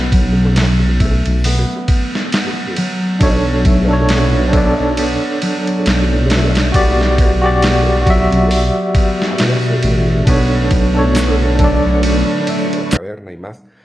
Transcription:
Already playing: B1 A3 B3
0.12 F#3, kick, ride
0.56 snare, ride
1.00 A3, kick, ride
1.26 B1, ride
1.44 B3, open hi-hat
1.88 kick, ride
2.15 snare
2.32 B3, snare, ride
2.76 F#3, ride
3.19 B1 D4 A4 C#5, kick, ride
3.65 A3, kick, ride
3.89 D4 A4
3.93 C#5
4.09 B3, snare, ride
4.49 D4
4.53 A4, kick, ride
4.57 D5
4.80 B1
4.97 B3, ride
5.42 F#3, ride
5.67 ride
5.86 B1, snare, ride
6.30 A3, snare, ride
6.55 snare, ride
6.72 B1 B3 F#4 G4 D5, kick, ride
7.01 snare
7.18 kick, ride
7.42 F#4 G4 D5
7.62 B3, snare, ride
8.02 F#4
8.06 F#3 E5, kick, ride
8.32 B1, ride
8.51 open hi-hat
8.95 B3, kick, ride
9.22 snare
9.38 B2, snare, ride
9.83 A1, ride
10.25 B1 A3 B3 D4 A4 B4 C#6, kick, ride
10.29 C#5
10.71 kick, ride
10.95 D4 A4
10.99 C#5
11.15 B3, snare, ride, shaker
11.56 D4, kick, ride
11.60 F#3 A4
11.64 D5
11.86 B1
12.03 ride
12.47 A3, ride
12.73 ride
12.91 B1 B3, snare, ride, shaker

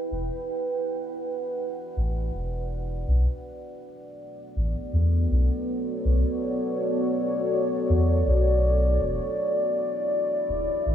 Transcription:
Already playing: E4 B4 D5 F#5 G5
0.11 E1
1.97 A1
2.34 E1
3.08 B1 B3
3.22 F#4
3.36 A4
4.53 A1 C#5
4.93 E2
5.30 B1
6.05 B1
7.90 E2
8.26 B1
9.00 E1 E4
9.65 B4
9.90 F#5
10.49 D1
10.57 G5
10.86 A1

